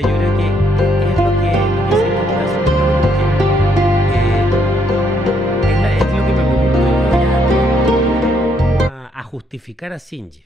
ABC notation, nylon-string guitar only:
X:1
M:4/4
L:1/16
Q:1/4=81
K:Gphr
V:1 name="Nylon-string guitar"
z6 F2 G2 B4 c2- | c2 G2 F6 z6 | z6 F2 G2 B4- B c |]